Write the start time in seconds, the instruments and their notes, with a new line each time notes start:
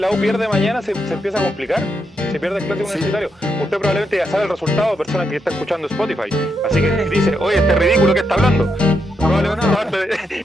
0.11 steel-string acoustic guitar D3 G3 C4 D4 G4
0.52 steel-string acoustic guitar D3 G3 C4 D4 G4
0.94 steel-string acoustic guitar D3 G3 C4 D4 G4
1.36 steel-string acoustic guitar D3 G3 C4 D4 G4
1.76 steel-string acoustic guitar D3 F3 A#3 D4 G4
2.17 steel-string acoustic guitar D3 F3 A#3 D4 G4
2.59 steel-string acoustic guitar D3 F3 A#3 D4 G4
3.01 steel-string acoustic guitar D3 F3 A#3 D4 G4
3.42 steel-string acoustic guitar D3 F3 A#3 D4 G4
3.83 steel-string acoustic guitar D3 F3 A#3 D4 G4
4.25 steel-string acoustic guitar D3 F3 A#3 D4 G4
4.66 steel-string acoustic guitar D3 F3 A#3 D4 G4
5.08 steel-string acoustic guitar D3 A3 C4 F#4 A4
5.49 steel-string acoustic guitar D3 A3 C4 F#4 A4
5.90 steel-string acoustic guitar D3 A3 C4 F#4 A4
6.31 steel-string acoustic guitar D3 A3 C4 F#4 A4, clarinet A4
6.57 clarinet C5
6.71 double bass G1, steel-string acoustic guitar D3 G3 A#3 D4 A4, clarinet A#4
6.98 clarinet A4
7.15 steel-string acoustic guitar D3 G3 A#3 D4 A4
7.39 clarinet A#4
7.53 double bass D2, steel-string acoustic guitar D3 G3, clarinet D5
7.57 steel-string acoustic guitar A#3 D4 A4
7.80 clarinet C5
7.95 steel-string acoustic guitar D3 G3 A#3 D4 A4
8.19 clarinet A#4
8.37 double bass G1, steel-string acoustic guitar D#3 G3 A#3 D#4 G4
8.79 steel-string acoustic guitar D#3 G3 A#3 D#4 G4
9.19 double bass D#2, steel-string acoustic guitar D#3 G3 A#3 D#4 G4
9.61 steel-string acoustic guitar D#3 G3 A#3 D#4 G4, clarinet A4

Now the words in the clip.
la U pierde mañana se, se empieza a complicar se pierde el clásico universitario. Usted probablemente ya sabe el resultado, persona que está escuchando Spotify. Así que dice, oye, este ridículo que está hablando. Probablemente